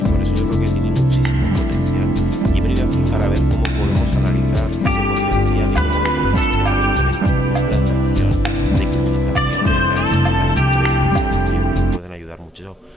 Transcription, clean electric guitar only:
X:1
M:4/4
L:1/8
Q:"Swing 16ths" 1/4=100
K:Flyd
V:1 name="Clean electric guitar"
[G,CDEA]4- [G,CDEA] [G,CDEA]3 | [G,CDEA]4- [G,CDEA] [G,CDEA]3 | [G,CDFA]4- [G,CDFA] [G,CDFA]2 z | [G,CDEB]4- [G,CDEB] [G,CDEB]3 |
[G,CDEA]4- [G,CDEA] [G,CDEA]3 |]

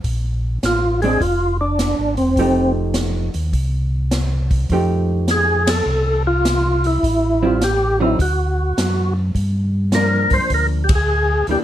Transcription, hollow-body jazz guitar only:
X:1
M:4/4
L:1/8
Q:"Swing" 1/4=103
K:Fmix
V:1 name="Hollow-body jazz guitar"
z3 [_A,CD] z4 | [F,A,EG]3 z4 z | [F,A,EG]3 z4 z | z [G,C=E] z [D,_G,C_E] z4 |
z2 [F,B,D]3 z2 [=E,B,D] |]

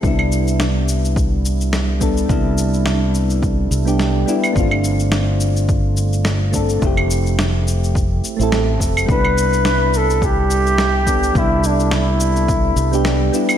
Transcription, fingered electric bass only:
X:1
M:4/4
L:1/16
Q:"Swing 16ths" 1/4=106
K:C
V:1 name="Fingered electric bass" clef=bass
C,,16 | C,,8- C,,2 C,,4 z2 | G,,,16 | F,,,8- F,,,2 z A,,,3 F,,,2 |
C,,16 | C,,8- C,,2 C,,4 z2 |]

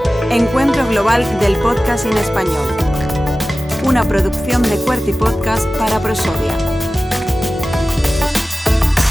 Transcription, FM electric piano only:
X:1
M:4/4
L:1/8
Q:1/4=87
K:A
V:1 name="FM electric piano"
[A,,EGAc]3 z2 [EAcg]2 z | [D,DFABc]3 z2 [DFAc]2 [EFAc]- | [EFAc]2 z3 [EFAB]2 [D,DFABc] |]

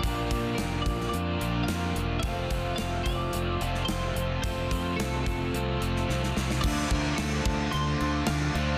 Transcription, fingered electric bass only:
X:1
M:4/4
L:1/8
Q:1/4=109
K:Dm
V:1 name="Fingered electric bass" clef=bass
B,,, B,, F,,, B,,, F,, B,,, F,, E,,, | F,,, F,,, F,,, F,,, F,,, F,,, F,,, F,,, | F,,, F,, C,, F,,, C,, F,,, C,, C,, | D,, D,, D,, D,, D,, D,, D,, D,, |]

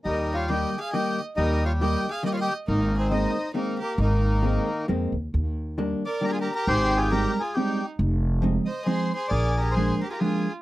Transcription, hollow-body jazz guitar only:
X:1
M:3/4
L:1/8
Q:"Swing" 1/4=136
K:Ab
V:1 name="Hollow-body jazz guitar"
z2 [E,G,B,E] z [E,G,B,E] z | z2 [E,G,B,E] z [E,G,B,E] z | z2 [E,A,B,C] z [E,A,B,C] z | z2 [E,A,B,C] z [E,A,B,C] z |
[K:Eb] z2 [E,G,B,D] z [E,G,B,D] z | z2 [G,A,CE] z [G,A,CE] z | z2 [F,A,CE] z [F,A,CE] z | z2 [F,A,B,D] z [F,A,B,D] z |]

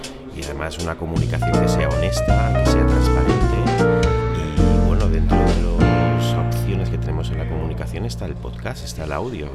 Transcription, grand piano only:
X:1
M:3/4
L:1/8
Q:"Swing" 1/4=155
K:Bb
V:1 name="Grand piano"
z6 | z f e _d =d e | f ^d ^c =B A [F^F] | F G B A3 |
z4 z F- | F6- | F6 |]
V:2 name="Grand piano"
z6 | z2 [F,B,DA] z3 | z2 [^D,=B,^CA]3 z | z2 [F,B,DA] z3 |
[F,B,DA] z2 [F,B,DG] z [B,,F,A,D]- | [B,,F,A,D]6- | [B,,F,A,D]6 |]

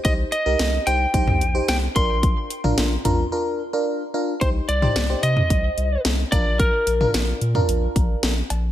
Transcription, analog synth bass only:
X:1
M:4/4
L:1/16
Q:1/4=110
K:Cm
V:1 name="Analog synth bass" clef=bass
C,,2 z C,, C,,2 C,,2 C,,2 B,,,2 C,,2 B,,,2- | B,,,2 z B,,, B,,,2 B,,,2 z8 | C,,2 C,,2 C,,2 C,2 C,,2 C,,2 C,,2 B,,,2- | B,,,2 B,,,2 B,,,2 B,,2 B,,,2 B,,,2 B,,,2 B,,,2 |]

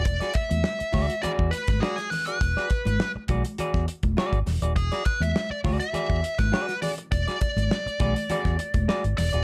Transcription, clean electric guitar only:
X:1
M:4/4
L:1/16
Q:1/4=102
K:Emix
V:1 name="Clean electric guitar"
z [FGd] z4 [FGd] z [FGd]2 z2 [FGd] z2 [FGd] | z [FGd] z4 [FGd] z [FGd]2 z2 [FGd] z2 [FGd] | z [FGd] z4 [FGd] z [FGd]2 z2 [FGd] z [FGd] z | z [FGd] z4 [FGd] z [FGd]2 z2 [FGd] z2 [FGd] |]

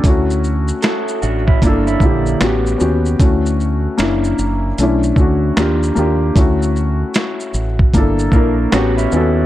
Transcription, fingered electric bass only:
X:1
M:4/4
L:1/8
Q:"Swing 16ths" 1/4=76
K:D
V:1 name="Fingered electric bass" clef=bass
D,,2 z A,,, G,,, _B,,, A,,, _E,, | D,,2 F,,, F,,, B,,, D,, _E,, E,, | D,,2 z A,,, G,,, _B,,, A,,, _E,, |]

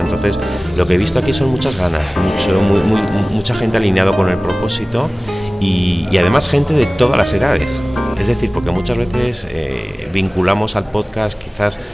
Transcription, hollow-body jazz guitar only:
X:1
M:4/4
L:1/8
Q:"Swing" 1/4=103
K:Fmix
V:1 name="Hollow-body jazz guitar"
[A,A] [G,G] [F,F] [=E,=E] [_E,_E] [C,C] z2 | c A G2 F2 e c | B2 _A3 z2 [_D_d] | (3[Dd] [Ee] [Dd] [Cc] [B,B] [_A,_A] [C,C] [F,F] [=A,=A] |]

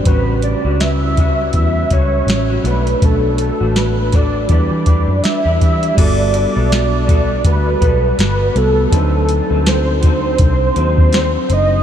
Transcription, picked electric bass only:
X:1
M:4/4
L:1/16
Q:"Swing 16ths" 1/4=81
K:G
V:1 name="Picked electric bass" clef=bass
A,,,3 ^C,,4- C,, E,,2 C,,2 A,,,2 B,,,2 | B,,,3 A,,,4- A,,, E,, E, E,, F,, z E,, E,2 | G,,,3 B,,,4- B,,, D,,2 B,,,2 G,,,2 C,,2 | D,,3 D,,4- D,, C,,2 _E,,4 F,,,2 |]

